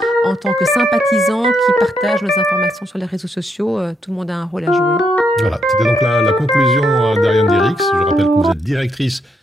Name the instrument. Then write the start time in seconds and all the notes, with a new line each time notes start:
tonewheel organ
0.02 A#4
0.46 C5
0.67 D5
0.80 D5
1.00 C#5
1.44 B4
1.77 A#4
1.96 B4
2.08 C#5
2.29 D5
4.67 F4
4.99 F#4
5.18 A#4
5.63 C5
5.85 D5
5.96 D5
6.28 A4
6.49 C5
6.83 A4
7.16 A#4
7.29 A4
7.48 F4
7.60 G4
7.80 G4
8.11 D4
8.44 E4